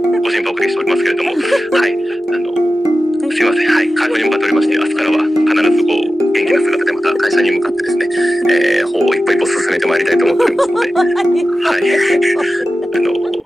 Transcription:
kalimba
0.04 F4
0.60 G4
0.87 F4
1.43 A4
1.72 F4
2.28 F4
2.56 F4
2.85 D#4
3.40 F4
3.68 D#4
4.24 G4
4.52 D#4
5.08 D#4
5.36 D#4
5.64 F4
6.20 G4
6.49 F4
7.05 G4
7.33 F4
7.88 F4
8.17 F4
8.45 F4
9.01 G4
9.28 F4
9.84 G4
10.12 F4
10.69 F4
10.97 F4
11.24 F4
11.82 G4
12.10 F4
12.66 A4
12.94 F4

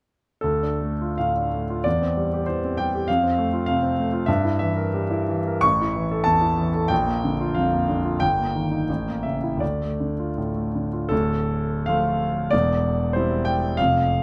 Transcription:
grand piano
0.41 D2 A4
0.63 D4
0.80 A3
1.02 F4
1.18 A2 F5
1.37 D4
1.53 A3
1.70 F4
1.84 E2 D5
2.02 C4
2.17 G3
2.33 G4
2.46 E3 C5
2.64 C4
2.77 G3 G5
2.95 G4
3.08 F2 F5
3.23 C4
3.38 A3
3.53 F4
3.66 C3 F5
3.83 C4
3.99 A3
4.13 F4
4.26 G2 E5
4.45 E4
4.59 E3 E5
4.76 A#4
4.94 G3
5.11 E4
5.29 E3
5.47 A#4
5.61 A1 C#6
5.81 E4
5.96 E3
6.11 A4
6.24 E2 A5
6.42 E4
6.58 E3
6.74 A4
6.88 A#1 G5
7.07 A#3
7.24 D3
7.41 F4
7.55 F2 F5
7.73 A#3
7.89 D3
8.05 F4
8.20 G1 G5
8.38 A#3
8.55 D#3
8.71 D#4
8.89 A1
9.08 A#3
9.23 C#3 E5
9.44 E4
9.57 D2 D5
9.81 A3
10.00 D3
10.19 F4
10.38 A2
10.56 A3
10.75 D3
10.93 F4
11.09 D1 D2 A4
11.86 F3 A3 F4 F5
12.51 E1 E2 D5
13.13 G3 C4 E4 C5
13.45 G5
13.77 F1 F2 F5

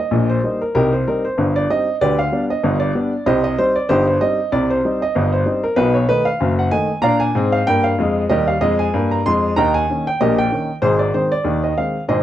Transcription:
upright piano
Already playing: D#5
0.11 A#1 A#2
0.30 C5
0.44 G3 A#3 D#4
0.61 A#4
0.75 C2 C3 D#4 G4 A#4
0.93 C5
1.08 G3 C4 D#4 A#4
1.25 C5
1.38 G1 G2
1.56 D5
1.70 G3 C4 D#4 D#5
2.01 D2 D3 G4 B4 D5
2.19 F5
2.32 G3 B3 D4
2.50 D#5
2.64 G1 G2
2.80 D5
2.95 G3 B3 D4
3.26 C2 C3 G4 C5 D#5
3.44 D#5
3.58 G3 C4 D#4 C5
3.76 D5
3.89 G1 G2 D#4 G4 C5
4.07 C5
4.21 G3 C4 D#4 D#5
4.52 C2 C3 D5
4.70 C5
4.85 G3 C4 D#4
5.02 D#5
5.15 G1 G2
5.33 C5
5.46 G3 C4 D#4
5.64 A#4
5.76 B1 B2 D#4 F#4 B4
5.94 C#5
6.08 D#3 A3 D#4 B4
6.25 F5
6.40 F#1 F#2
6.59 F#5
6.71 D#3 A3 D#4 G#5
7.02 A#2 D4 D5 F5 A#5
7.20 G#5
7.35 G#2 C4
7.52 F5
7.67 G2 A#3 G5
7.84 F5
7.98 F2 G#3
8.30 D#2 G3 G4 A#4 D#5
8.48 F5
8.61 F2 G#3 D#5
8.79 G#5
8.94 G2 A#3
9.11 A#5
9.26 F2 G#3 C6
9.56 D#2 D#3 D#5 G5 A#5
9.74 G#5
9.90 D#3 A#3 C#4
10.07 G5
10.21 A#1 A#2 G4 A#4 D#5
10.39 G5
10.52 D#3 A#3 C#4
10.82 G#1 G#2 D#4 G#4 C5
10.99 D5
11.14 D#3 G#3 C4 C5
11.32 D5
11.44 D#2 D#3
11.64 D#5
11.78 D#3 G#3 C4 F5
12.08 G#1 G#2 G#4 C5 D#5

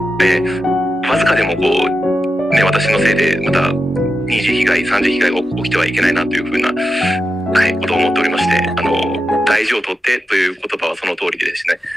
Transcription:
grand piano
Already playing: A#1 A#5
0.19 F#3 C#4 F#4
0.64 F#3 C#4 F#4 F#5
1.10 A1 E5
1.57 F#3 C#4 F#4
1.79 F#5
2.03 F#3 C#4 F#4 C#5
2.39 D5
2.50 G1 E5
2.85 C#5
2.96 G3 B3 E4 B4
3.46 F#1 A#3 C#4 F#4 C#5
3.96 B1 B4
4.48 B3 D4 F#4
5.00 B3 D4 F#4
5.51 B1
6.01 B3 D4 F#4
6.53 B3 D4 F#4
6.77 E5
7.01 F#2 F#5
7.46 A3 C#4 F#4 E5
7.92 A3 C#4 F#4 F#5
8.38 F2 G#5
8.83 G#3 C#4 B4 A5
9.29 G#3 C#4 B4 G#5

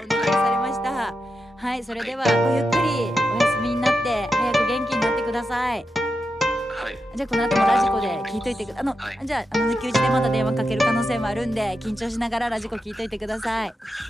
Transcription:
guzheng
Already playing: C5
0.10 A#4
0.23 G3 A#4
0.32 G4
2.25 A#2 A#4
2.72 C5
3.17 C5
3.40 D5
3.86 D5
4.32 C5
4.54 D5
4.92 C5
5.02 A#4
5.96 A#4
6.41 C5
7.33 A#4
7.51 G3
7.55 G4
9.54 A#4
9.81 G4
9.94 C3 C5
10.80 D5

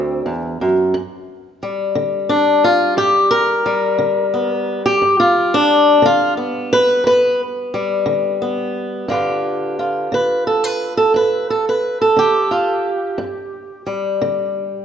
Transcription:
steel-string acoustic guitar
Already playing: D2 C4
0.26 E2
0.61 F#2
0.94 G2
1.63 G3
1.95 D3
2.29 D4
2.64 F4
2.97 G2 G4
3.31 A#4
3.66 G3
3.99 D3
4.34 B3
4.86 G4
5.02 G2
5.20 F4
5.54 D4
6.02 D3 F4
6.37 B3
6.73 B4
7.04 G2 B4
7.74 G3
8.06 D3
8.42 B3
9.08 G2 D3 F4 G4 B4
9.79 F4
10.12 D3 B4
10.47 A4
10.64 B4
10.97 A4
11.14 G2 B4
11.50 A4
11.69 B4
12.01 A4
12.17 D3 G4
12.51 F4
13.18 G2
13.87 G3
14.22 D3

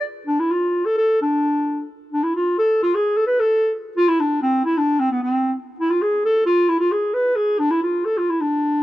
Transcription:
clarinet
0.27 D4
0.39 E4
0.51 F4
0.85 A4
0.97 A4
1.22 D4
2.12 D4
2.23 E4
2.36 F4
2.58 A4
2.83 F4
2.95 G#4
3.17 A4
3.27 B4
3.40 A4
3.97 F4
4.08 E4
4.20 D4
4.42 C4
4.65 E4
4.77 D4
4.99 C4
5.11 B3
5.22 C4
5.80 E4
5.90 F4
6.02 G#4
6.25 A4
6.46 F4
6.69 E4
6.79 F4
6.91 G#4
7.14 B4
7.36 G#4
7.59 D4
7.71 E4
7.82 F4
8.05 A4
8.17 F4
8.30 E4
8.41 D4

